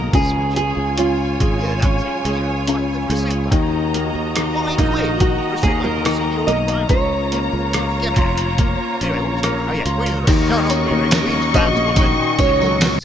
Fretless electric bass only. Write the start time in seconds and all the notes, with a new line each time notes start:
Already playing: B1
0.13 C#2
0.77 C#2
1.41 G#1
2.25 C#2
3.10 C#2
3.52 D#2
4.15 D#2
4.79 A#1
5.63 D#2
6.47 B1
6.90 C#2
7.53 C#2
8.17 F1
9.01 A#1
9.86 C#2
10.28 D#2
10.91 D#2
11.55 A#1
12.39 C#2